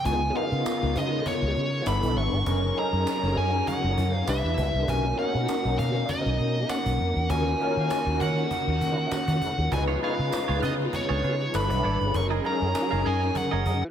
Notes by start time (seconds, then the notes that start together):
0.05 C#2 C#3 G#3 B3 D#4 F4 G#4 G#5, cajon bass
0.22 cajon slap
0.35 B3 D#4 F4 A#4 F5, cajon slap
0.52 C#3, cajon slap
0.66 cajon slap, tambourine
0.82 C#2, cajon slap
0.96 C#3 D#5, cajon bass
1.13 cajon slap
1.26 C#5, cajon bass
1.42 C#2, cajon slap
1.55 C#3, cajon slap
1.72 cajon slap
1.86 G1 G3 B3 D4 E4 A4 B4 B5, cajon slap, tambourine
2.03 B1, cajon bass, cajon slap
2.16 G#1 C#6, cajon slap
2.32 G1, cajon slap
2.46 F#1 F#3 C#4 D#4 G#4 A#4, cajon bass
2.63 cajon slap
2.76 C#4 D#4 G#4 A4 A#5, cajon slap
2.84 A#4
2.93 F#2, cajon slap
3.07 cajon slap, tambourine
3.23 F#1, cajon slap
3.37 F#2 G#5, cajon slap
3.54 cajon slap
3.67 F#5, cajon bass
3.84 F#1, cajon slap
3.98 F#2, cajon bass
4.12 F5, cajon slap
4.27 C2 C3 G3 B3 D4 E4 G4 B4 E5, cajon slap, tambourine
4.44 E2, cajon slap
4.58 C#2, cajon bass
4.74 C2, cajon slap
4.87 B1 A#3 C#4 D#4 F#4 A#4 G#5, cajon bass
5.05 cajon slap
5.18 C#4 D#4 F#4 A#4 F#5, cajon slap
5.34 B2, cajon slap
5.48 cajon slap, tambourine
5.65 B1, cajon slap
5.79 B2 F5, cajon bass
5.95 cajon slap
6.09 D#5, cajon bass
6.25 B1, cajon slap
6.39 B2, cajon slap
6.55 cajon slap
6.69 F#5, cajon slap, tambourine
6.86 B1, cajon bass, cajon slap
7.00 F2, cajon slap
7.16 E2, cajon slap
7.29 D#2 D#3 C#4 D#4 F4 F#4 A#4 G#5, cajon bass
7.47 cajon slap
7.60 C#4 D#4 F#4 A#4, cajon slap
7.76 D#3 C#4 A#4 F5, cajon slap
7.90 G#5, cajon slap, tambourine
8.06 D#2, cajon slap
8.20 D#3 C#4 A#4 F#5, cajon bass
8.37 cajon slap
8.51 cajon bass
8.67 D#2, cajon slap
8.81 D#3, cajon bass
8.97 cajon slap
9.11 F#5, muted fingered electric bass stroke, cajon slap, tambourine
9.27 D#3, cajon bass, cajon slap
9.41 cajon bass
9.58 D#2, cajon slap
9.71 C#2 C#3 G#3 B3 D#4 F4 G#4 B4 G#5, muted clean electric guitar stroke, cajon bass
9.88 B3 F4 G#4 C#5, cajon slap
10.01 B3 D#4 F4 G#4 B4 C#5 F5, cajon slap
10.18 C#3, muted clean electric guitar stroke, cajon slap
10.32 muted clean electric guitar stroke, cajon slap, tambourine
10.48 C#2 B3 F4 G#4 C#5, cajon slap
10.62 C#3 B3 F4 G#4 D#5, cajon bass
10.79 muted clean electric guitar stroke, cajon slap
10.93 C#5, muted clean electric guitar stroke, cajon bass
11.09 C#2 B3 F4 G#4 C#5, cajon slap
11.23 C#3 B3 F4 G#4 C#5, cajon slap
11.39 muted clean electric guitar stroke, cajon slap
11.53 G1 G3 D4 E4 A4 B4 B5, cajon slap, tambourine
11.70 B1, muted clean electric guitar stroke, cajon bass, cajon slap
11.83 G#1 B3 E4 A4 D5, cajon slap
12.00 G1, muted clean electric guitar stroke, cajon slap
12.14 F#1 F#3 C#4 D#4 G#4 A#4 C#6, muted clean electric guitar stroke, cajon bass
12.30 C#4 G#4 A#4 D#5, cajon slap
12.44 C#4 D#4 G#4 A#4 F5 A#5, cajon slap
12.60 F#2, muted clean electric guitar stroke, cajon slap
12.74 muted clean electric guitar stroke, cajon slap, tambourine
12.91 F#1 C#4 G#4 A#4 F5, cajon slap
13.05 F#2 C#4 G#4 A#4 D#5 G#5, cajon slap
13.21 muted clean electric guitar stroke, cajon slap
13.35 F#5, muted clean electric guitar stroke, cajon bass
13.51 F#1 C#4 G#4 A#4 D#5
13.65 F#2 C#4 G#4 A#4 D#5, cajon bass
13.81 muted clean electric guitar stroke, cajon slap